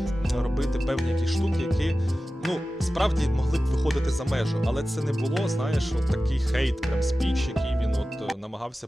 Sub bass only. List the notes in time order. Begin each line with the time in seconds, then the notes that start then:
0.07 G1
0.97 E2
1.71 F2
2.99 C2
4.27 A2
5.91 C2
6.83 C2
7.56 C2